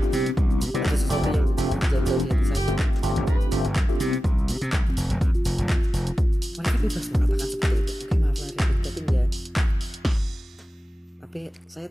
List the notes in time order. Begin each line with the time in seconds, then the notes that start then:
0.01 A3 C4 D4 F4 G4, shaker
0.13 C3 G3 B3 C4 E4 G4, open hi-hat, shaker
0.26 closed hi-hat, shaker
0.37 C2 G3 B3 C4 E4 G4, kick, closed hi-hat, shaker
0.50 shaker
0.61 C3, open hi-hat, shaker
0.74 C3 G3 B3 C4 E4 G4, closed hi-hat, shaker
0.86 C2, kick, clap, closed hi-hat, shaker
0.98 shaker
1.09 F1 A3 C4 D4 F4 G4 D5, open hi-hat, shaker
1.23 F1 D5, closed hi-hat, shaker
1.34 F2 A3 C4 F4 G4, kick, closed hi-hat, shaker
1.47 shaker
1.57 F1 A3 C4 D4 F4 G4, open hi-hat, shaker
1.71 F1, closed hi-hat, shaker
1.82 kick, clap, closed hi-hat, shaker
1.94 A3 C4 D4 F4 G4, shaker
2.06 F1 A3 C4 D4 F4 G4, open hi-hat, shaker
2.19 closed hi-hat, shaker
2.30 G2 A3 C4 D4 F4 G4, kick, closed hi-hat, shaker
2.43 shaker
2.55 G1 G4, open hi-hat, shaker
2.68 G1 A3 C4 D4 F4 G4, closed hi-hat, shaker
2.79 G2, kick, clap, closed hi-hat, shaker
2.93 shaker
3.03 G1 A3 C4 D4 F4 G4, open hi-hat, shaker
3.15 G1, closed hi-hat, shaker
3.27 G2 A3 C4 D4 F4 G4 B4, kick, closed hi-hat, shaker
3.41 shaker
3.51 G1 A3 C4 D4 F4 G4, open hi-hat, shaker
3.65 G1, closed hi-hat, shaker
3.76 G2, kick, clap, closed hi-hat, shaker
3.88 A3 C4 D4 F4 G4, shaker
4.00 C3 G3 B3 C4 E4 G4, open hi-hat, shaker
4.13 closed hi-hat, shaker
4.24 C2, kick, closed hi-hat, shaker
4.38 shaker
4.48 C3, open hi-hat, shaker
4.61 C3, closed hi-hat, shaker
4.73 C2, kick, clap, closed hi-hat, shaker
4.86 shaker
4.97 F1, open hi-hat, shaker
5.10 F1, closed hi-hat, shaker
5.21 F2, kick, closed hi-hat, shaker
5.34 shaker
5.45 F1, open hi-hat, shaker
5.58 F1, closed hi-hat, shaker
5.69 F2, kick, clap, closed hi-hat, shaker
5.83 shaker
5.93 F1, open hi-hat, shaker
6.07 closed hi-hat, shaker
6.18 kick, closed hi-hat, shaker
6.33 shaker
6.42 open hi-hat, shaker
6.55 closed hi-hat, shaker
6.66 kick, clap, closed hi-hat, shaker
6.79 shaker
6.90 open hi-hat, shaker
7.03 closed hi-hat, shaker
7.15 kick, closed hi-hat, shaker
7.27 shaker
7.39 open hi-hat, shaker
7.52 closed hi-hat, shaker
7.63 kick, clap, closed hi-hat, shaker
7.76 shaker
7.87 open hi-hat, shaker
8.00 closed hi-hat, shaker
8.11 kick, closed hi-hat
8.36 open hi-hat
8.49 closed hi-hat
8.60 kick, clap, closed hi-hat
8.84 open hi-hat
8.97 closed hi-hat
9.08 kick, closed hi-hat
9.32 open hi-hat
9.45 closed hi-hat
9.56 kick, clap, closed hi-hat
9.81 open hi-hat
9.94 closed hi-hat
10.05 kick, snare, crash